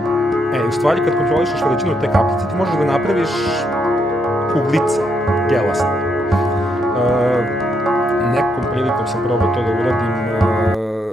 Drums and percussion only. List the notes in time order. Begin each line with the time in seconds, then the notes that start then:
0.06 tabla na
0.32 tabla ke
0.58 tabla na
0.84 tabla te
1.11 tabla te
1.23 tabla te
1.37 tabla ke
1.49 tabla te
1.62 tabla na
1.88 tabla ke
2.14 tabla na, tabla ge
2.41 tabla ge
2.67 tabla na
2.93 tabla te
3.20 tabla te
3.33 tabla te
3.47 tabla ke
3.60 tabla te
3.73 tabla na
3.98 tabla te
4.24 tabla na
4.50 tabla ke
4.76 tabla na
5.01 tabla te
5.27 tabla na, tabla ge
5.54 tabla te
5.80 tabla na, tabla ge
6.05 tabla ge
6.32 tabla na, tabla ge
6.57 tabla ge
6.83 tabla na
7.08 tabla ke
7.21 tabla te
7.34 tabla te
7.47 tabla te
7.60 tabla ke
7.73 tabla te
7.86 tabla na
8.12 tabla te
8.37 tabla na
8.63 tabla ke
8.89 tabla na
9.14 tabla te
9.40 tabla na, tabla ge
9.66 tabla ge
9.90 tabla na, tabla ge
10.15 tabla te
10.41 tabla na, tabla ge
10.66 tabla ge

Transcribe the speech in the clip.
E, i u stvari kad kontrolišeš veličinu te kapljice, ti možeš da napraviš kuglice, gelaste. Uh, nekom prilikom sam probao to da uradim uh,